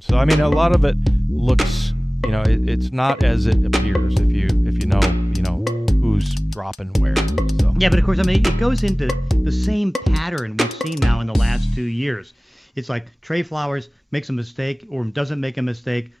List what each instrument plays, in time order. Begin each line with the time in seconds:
0.09 808-style bass G#1, kick
0.31 snare, clap
0.42 808-style bass D#2
0.52 808-style bass G#1, cross-stick
0.74 808-style bass D#1, kick
1.07 808-style bass D#1, kick
1.28 808-style bass D#2
1.38 808-style bass D#1
1.49 808-style bass D#1, kick
1.60 snare, clap
1.92 808-style bass F1
2.24 cross-stick
2.45 808-style bass B1, kick
3.10 cross-stick
3.21 808-style bass B1, kick
3.52 808-style bass B1, kick
3.74 snare, clap
3.95 808-style bass B1, cross-stick
4.17 808-style bass A#1, kick, closed hi-hat
4.49 808-style bass A#1, kick, closed hi-hat
4.81 808-style bass D2, closed hi-hat
4.92 808-style bass A#1, kick
5.02 snare, clap, closed hi-hat
5.35 closed hi-hat
5.45 closed hi-hat
5.56 808-style bass A#2
5.67 cross-stick, closed hi-hat
5.88 808-style bass G#1, kick, closed hi-hat
6.21 808-style bass F#1, closed hi-hat
6.26 closed hi-hat
6.31 closed hi-hat
6.37 808-style bass G#1, closed hi-hat
6.53 closed hi-hat
6.73 closed hi-hat
6.95 808-style bass G#1, kick, closed hi-hat
7.17 snare, clap
7.28 808-style bass D#2, closed hi-hat
7.38 808-style bass G#1, cross-stick, closed hi-hat
7.49 closed hi-hat
7.59 808-style bass D#1, kick, closed hi-hat
7.92 808-style bass D#1, kick, closed hi-hat
8.14 808-style bass D#2
8.24 808-style bass D#1, closed hi-hat
8.35 808-style bass D#1, kick
8.45 snare, clap, closed hi-hat
8.78 808-style bass F1, closed hi-hat
8.88 closed hi-hat
9.09 cross-stick, closed hi-hat
9.31 808-style bass B1, kick, closed hi-hat
9.64 closed hi-hat
9.95 cross-stick, closed hi-hat
10.06 808-style bass B1, kick
10.16 closed hi-hat
10.38 closed hi-hat
10.60 snare, clap
10.71 closed hi-hat
10.81 cross-stick, closed hi-hat
10.87 closed hi-hat
10.92 closed hi-hat
10.97 closed hi-hat
11.02 808-style bass D#1, kick, snare
11.35 808-style bass D#1, kick, crash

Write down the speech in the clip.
So, I mean, a lot of it looks, you know, it, it's not as it appears if you if you know, you know, who's dropping where. So, Yeah, but of course, I mean, it goes into the same pattern we've seen now in the last two years. It's like Tre Flowers makes a mistake or doesn't make a mistake.